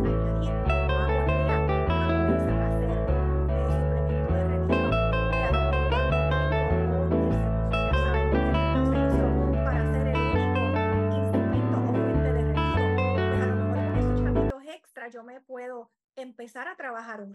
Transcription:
0.05 A1 A2 E3
0.46 A2 E3
0.65 C#2 A2 F#3
0.70 E5
0.89 C5
1.07 A2 E3 A4
1.26 D2 A2 E3 C5
1.49 A4
1.67 A2 E3 G4
1.86 E2 A2 F#3 E4
2.09 E4
2.28 A2 E3 G3 A3 B3 C#4 E4
2.48 A1 A2 E3
2.88 A2 E3
3.07 C#2 A2 F#3
3.49 A2 E3
3.68 D2 A2 E3
4.09 A2 E3
4.28 E2 A2 F#3
4.69 A2 E3 G3 A3 B3 C#4 E4 C5
4.88 A1 A2 E3 E5
5.13 C5
5.29 A2 E3 C5
5.48 C#2 A2 F#3
5.54 E5
5.73 C5
5.90 A2 E3 C5
6.09 D2 A2 E3 E5
6.31 C5
6.50 A2 E3 A4
6.70 E2 A2 F#3
7.10 A2 E3 G3 A3 B3 C#4 E4
7.30 A1 A2 E3
7.71 A2 E3 E5
7.90 C#2 A2 F#3 C5
8.14 A4
8.31 A2 E3 G3 A3 B3 C#4 E4 G4
8.51 D2 A2 E3 E4
8.75 C4
8.91 A2 E3 C#4
9.11 C#2 A2 F#3 G3 A3 B3 C#4 E4
9.53 A2 E3
9.72 D2 D3 A3
10.13 D3 A3 E4
10.32 F#2 D3 B3 A4
10.55 C5
10.73 D3 A3 A4
10.92 G2 D3 A3
11.33 D3 F#3 A3 C4 D4 E4
11.53 A2 D3 B3
11.94 D3 F#3 A3 C4 D4 E4
12.14 D2 D3 A3
12.54 D3 A3 E4
12.74 F#2 D3 B3 A4
12.98 C5
13.14 D3 A3 F#4
13.34 G2 D3 A3
13.75 D3 A3
13.94 G#1 D3 B3
14.35 D3 G3 A3 B3 C#4 E4

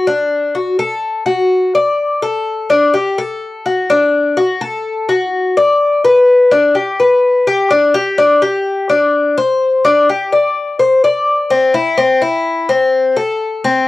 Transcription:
0.07 D4
0.55 F#4
0.79 A4
1.26 F#4
1.75 D5
2.22 A4
2.70 D4
2.94 G4
3.18 A4
3.66 F#4
3.90 D4
4.37 F#4
4.61 A4
5.09 F#4
5.57 D5
6.04 B4
6.51 D4
6.75 G4
7.00 B4
7.47 G4
7.71 D4
7.94 G4
8.18 D4
8.42 G4
8.90 D4
9.37 C5
9.85 D4
10.09 G4
10.32 D5
10.79 C5
11.04 D5
11.50 C4
11.74 E4
11.98 C4
12.22 E4
12.69 C4
13.16 A4
13.64 C4

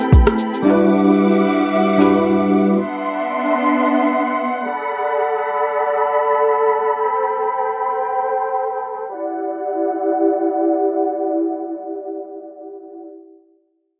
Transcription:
Already playing: A3 C4 E4 G4 A4 B4 G5 B5
0.01 shaker
0.13 kick, shaker
0.27 cross-stick, shaker
0.38 shaker
0.54 shaker
0.62 G3 D4 E4 E5 F#5 D6
0.68 F#4 B4
1.97 G3 D4 E4 F#4 B4
2.78 B3 D4 E5 F#5 C6
4.64 A4 D5 B5
7.03 C5 G5
9.15 E4 G4 D5 F#5

